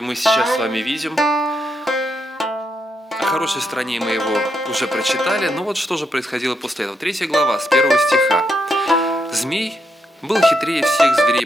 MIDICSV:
0, 0, Header, 1, 2, 480
1, 0, Start_track
1, 0, Tempo, 500000
1, 10943, End_track
2, 0, Start_track
2, 0, Title_t, "Pipa"
2, 0, Program_c, 0, 105
2, 246, Note_on_c, 0, 57, 55
2, 515, Note_off_c, 0, 57, 0
2, 515, Note_on_c, 0, 60, 55
2, 1084, Note_off_c, 0, 60, 0
2, 1128, Note_on_c, 0, 62, 65
2, 1747, Note_off_c, 0, 62, 0
2, 1796, Note_on_c, 0, 60, 53
2, 2261, Note_off_c, 0, 60, 0
2, 2305, Note_on_c, 0, 57, 56
2, 2962, Note_off_c, 0, 57, 0
2, 2988, Note_on_c, 0, 57, 41
2, 3070, Note_off_c, 0, 57, 0
2, 3091, Note_on_c, 0, 55, 53
2, 3802, Note_off_c, 0, 55, 0
2, 3850, Note_on_c, 0, 60, 52
2, 3922, Note_off_c, 0, 60, 0
2, 3933, Note_on_c, 0, 60, 39
2, 4006, Note_off_c, 0, 60, 0
2, 4031, Note_on_c, 0, 60, 42
2, 4087, Note_off_c, 0, 60, 0
2, 4098, Note_on_c, 0, 60, 37
2, 4163, Note_off_c, 0, 60, 0
2, 4175, Note_on_c, 0, 60, 42
2, 4257, Note_off_c, 0, 60, 0
2, 4274, Note_on_c, 0, 60, 33
2, 4349, Note_off_c, 0, 60, 0
2, 4361, Note_on_c, 0, 60, 37
2, 4438, Note_off_c, 0, 60, 0
2, 4469, Note_on_c, 0, 60, 33
2, 4537, Note_off_c, 0, 60, 0
2, 4553, Note_on_c, 0, 60, 35
2, 4613, Note_off_c, 0, 60, 0
2, 4625, Note_on_c, 0, 60, 31
2, 4703, Note_off_c, 0, 60, 0
2, 4718, Note_on_c, 0, 60, 35
2, 4794, Note_off_c, 0, 60, 0
2, 4807, Note_on_c, 0, 60, 32
2, 4877, Note_off_c, 0, 60, 0
2, 4889, Note_on_c, 0, 60, 38
2, 4969, Note_off_c, 0, 60, 0
2, 4983, Note_on_c, 0, 60, 34
2, 5061, Note_off_c, 0, 60, 0
2, 5083, Note_on_c, 0, 60, 40
2, 5156, Note_off_c, 0, 60, 0
2, 5167, Note_on_c, 0, 60, 37
2, 5243, Note_off_c, 0, 60, 0
2, 5266, Note_on_c, 0, 60, 38
2, 5338, Note_off_c, 0, 60, 0
2, 7043, Note_on_c, 0, 74, 67
2, 7398, Note_off_c, 0, 74, 0
2, 7409, Note_on_c, 0, 72, 69
2, 7583, Note_off_c, 0, 72, 0
2, 7587, Note_on_c, 0, 74, 68
2, 7775, Note_off_c, 0, 74, 0
2, 7793, Note_on_c, 0, 72, 66
2, 7972, Note_off_c, 0, 72, 0
2, 7975, Note_on_c, 0, 69, 62
2, 8151, Note_off_c, 0, 69, 0
2, 8154, Note_on_c, 0, 67, 59
2, 8337, Note_off_c, 0, 67, 0
2, 8359, Note_on_c, 0, 67, 64
2, 8517, Note_off_c, 0, 67, 0
2, 8521, Note_on_c, 0, 52, 46
2, 8537, Note_on_c, 0, 64, 53
2, 9594, Note_off_c, 0, 64, 0
2, 9939, Note_on_c, 0, 79, 54
2, 10004, Note_off_c, 0, 79, 0
2, 10008, Note_on_c, 0, 76, 64
2, 10351, Note_off_c, 0, 76, 0
2, 10391, Note_on_c, 0, 74, 63
2, 10553, Note_off_c, 0, 74, 0
2, 10556, Note_on_c, 0, 76, 65
2, 10728, Note_off_c, 0, 76, 0
2, 10732, Note_on_c, 0, 74, 65
2, 10735, Note_off_c, 0, 52, 0
2, 10914, Note_off_c, 0, 74, 0
2, 10943, End_track
0, 0, End_of_file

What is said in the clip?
мы сейчас с вами видим– о хорошей стороне мы его уже прочитали, но вот что же происходило после этого. Третья глава с первого стиха. «Змей был хитрее всех зверей